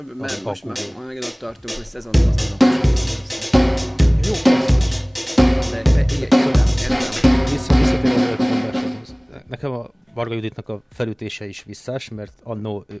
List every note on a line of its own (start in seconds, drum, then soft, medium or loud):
0.28 closed hi-hat medium
0.75 closed hi-hat medium
1.22 closed hi-hat medium
1.68 closed hi-hat medium
2.14 kick loud
2.14 closed hi-hat medium
2.38 closed hi-hat medium
2.60 snare loud
2.60 closed hi-hat medium
2.84 kick medium
2.84 closed hi-hat medium
2.96 closed hi-hat medium
3.07 closed hi-hat medium
3.30 closed hi-hat medium
3.41 closed hi-hat medium
3.53 kick medium
3.53 snare medium
3.53 closed hi-hat medium
3.77 closed hi-hat medium
3.99 kick loud
3.99 closed hi-hat medium
4.23 closed hi-hat medium
4.34 closed hi-hat medium
4.45 snare loud
4.45 closed hi-hat medium
4.68 kick medium
4.68 closed hi-hat medium
4.81 closed hi-hat medium
4.91 closed hi-hat medium
5.15 closed hi-hat medium
5.27 closed hi-hat medium
5.38 kick medium
5.38 snare loud
5.38 closed hi-hat medium
5.62 closed hi-hat medium
5.86 kick loud
5.86 closed hi-hat medium
6.09 closed hi-hat medium
6.31 snare loud
6.31 closed hi-hat medium
6.54 kick medium
6.54 closed hi-hat medium
6.66 closed hi-hat medium
6.77 closed hi-hat medium
6.89 snare soft
7.00 closed hi-hat medium
7.12 closed hi-hat medium
7.24 kick medium
7.24 snare loud
7.24 closed hi-hat medium
7.47 closed hi-hat medium
7.70 kick loud
7.70 snare medium
7.81 snare soft
8.04 snare medium
8.16 snare medium
8.39 snare medium
8.50 snare medium
8.74 snare medium
8.85 snare medium
9.09 kick medium
9.09 snare medium
9.20 snare medium
9.32 snare medium
9.44 snare medium